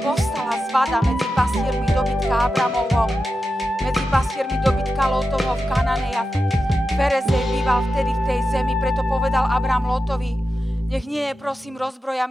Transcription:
Already playing: tine electric piano A3 G4 B4 D5, soft synth lead E5
0.02 clean electric guitar C4, closed hi-hat
0.17 soft synth lead A5, muted clean electric guitar stroke, kick, closed hi-hat
0.35 clean electric guitar D4, cross-stick, closed hi-hat
0.51 soft synth lead G5, muted clean electric guitar stroke, closed hi-hat
0.69 closed hi-hat
0.80 soft synth lead A#5
0.86 analog synth bass B1, clean electric guitar E4, soft synth lead B5, closed hi-hat
1.02 analog synth bass B1, clean electric guitar C4, kick, closed hi-hat
1.19 cross-stick, closed hi-hat
1.37 analog synth bass C2, kick, closed hi-hat
1.53 analog synth bass G#1, tine electric piano A3 G4 B4 D5, clean electric guitar A3, soft synth lead G5, closed hi-hat
1.72 closed hi-hat
1.87 analog synth bass G1, tine electric piano G3 G4 B4 D5, kick, closed hi-hat
2.06 closed hi-hat
2.22 soft synth lead E5, closed hi-hat
2.40 closed hi-hat
2.56 cross-stick, closed hi-hat
2.74 analog synth bass A1, closed hi-hat
2.90 analog synth bass A1, soft synth lead G5, kick, closed hi-hat
3.09 soft synth lead A5, cross-stick, closed hi-hat
3.25 closed hi-hat
3.43 closed hi-hat
3.60 analog synth bass G1, closed hi-hat
3.79 analog synth bass G1, closed hi-hat
3.94 analog synth bass G1, cross-stick, closed hi-hat
4.13 kick, closed hi-hat
4.25 soft synth lead A5
4.30 soft synth lead G5, closed hi-hat
4.50 analog synth bass G#1, closed hi-hat
4.65 analog synth bass G1, tine electric piano G3 G4 B4, kick, closed hi-hat
4.69 tine electric piano D5
4.86 closed hi-hat
5.02 soft synth lead E5, closed hi-hat
5.22 closed hi-hat
5.38 cross-stick, closed hi-hat
5.59 closed hi-hat
5.75 soft synth lead F5, kick, closed hi-hat
5.96 soft synth lead G5, cross-stick, closed hi-hat
6.13 closed hi-hat
6.33 analog synth bass G2, closed hi-hat
6.51 analog synth bass G1, kick, closed hi-hat
6.70 analog synth bass A1, kick, closed hi-hat
6.89 analog synth bass B1, closed hi-hat
7.10 closed hi-hat
7.25 tine electric piano A3 G4, kick, crash
7.29 analog synth bass A1, tine electric piano B4, soft synth lead A5
7.33 tine electric piano C5

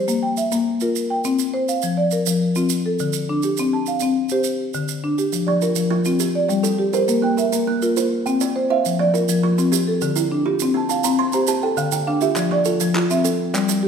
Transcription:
Already playing: marimba C5
0.08 marimba A#3, maracas
0.23 marimba G5
0.37 marimba E5, maracas
0.52 marimba A#3, maracas
0.81 marimba F4 A#4, maracas
0.96 maracas
1.10 marimba G5
1.24 marimba C4, maracas
1.39 maracas
1.54 marimba C5
1.68 marimba F5, maracas
1.82 marimba F3, maracas
1.97 marimba D5
2.11 marimba A#4, maracas
2.26 marimba F3, maracas
2.55 marimba C4 F4, maracas
2.69 maracas
2.86 marimba A4
2.99 marimba D3, maracas
3.13 maracas
3.29 marimba D4
3.43 marimba G4, maracas
3.57 marimba C4, maracas
3.73 marimba A5
3.86 marimba F5, maracas
4.00 marimba C4, maracas
4.29 marimba G4 C5, maracas
4.44 maracas
4.74 marimba D3, maracas
4.88 maracas
5.04 marimba D4
5.18 marimba G4, maracas
5.33 marimba F3, maracas
5.47 kalimba F3, marimba D5
5.62 kalimba F4, marimba A#4, maracas
5.75 marimba F3, maracas
5.91 kalimba F3 F4
6.05 marimba C4 F4, maracas
6.20 kalimba C4 G4, maracas
6.35 marimba D5
6.49 marimba G3, kalimba D5, maracas
6.63 kalimba G3 A4, maracas
6.79 marimba G4
6.93 kalimba G4 A#4, marimba C5, maracas
7.08 marimba A#3, maracas
7.22 kalimba A#3, marimba G5
7.37 kalimba A#4, marimba E5, maracas
7.53 marimba A#3, maracas
7.67 kalimba A#3
7.82 marimba F4 A#4, maracas
7.97 kalimba F4 C5, maracas
8.26 marimba C4, kalimba G5, maracas
8.41 kalimba C4 D5, maracas
8.56 marimba C5
8.70 kalimba C5 E5, marimba F5
8.85 marimba F3, maracas
8.99 kalimba F3, marimba D5
9.14 kalimba F4, marimba A#4, maracas
9.29 marimba F3, maracas
9.43 kalimba F3 F4
9.58 marimba C4 F4, maracas
9.72 kalimba C4 G4, maracas
9.87 marimba A4
10.01 marimba D3, kalimba A4, maracas
10.16 kalimba D3 E4, maracas
10.32 marimba D4
10.46 kalimba D4 F4, marimba G4
10.60 marimba C4, maracas
10.74 kalimba C4, marimba A5
10.89 marimba F5, kalimba A5, maracas
11.04 marimba C4, kalimba A#5, maracas
11.19 kalimba C4 C6
11.33 marimba G4 C5, kalimba A#5, maracas
11.47 kalimba G4 A5, maracas
11.63 marimba A4, kalimba G5
11.77 marimba D3, kalimba F5, maracas
11.92 kalimba D3 G5, maracas
12.07 marimba D4, kalimba F5
12.21 kalimba F4 E5, marimba G4, maracas
12.36 marimba F3, kalimba D5, clap, maracas
12.51 kalimba F3, marimba D5, clap
12.65 marimba F4, kalimba A4, maracas
12.80 marimba F3, clap, maracas
12.95 kalimba F3 F4, marimba F4, clap
13.10 marimba C4 E5, maracas
13.24 kalimba C4 A4, maracas
13.54 marimba G3, kalimba D5, clap, maracas
13.69 kalimba G3, clap, maracas
13.83 marimba G4

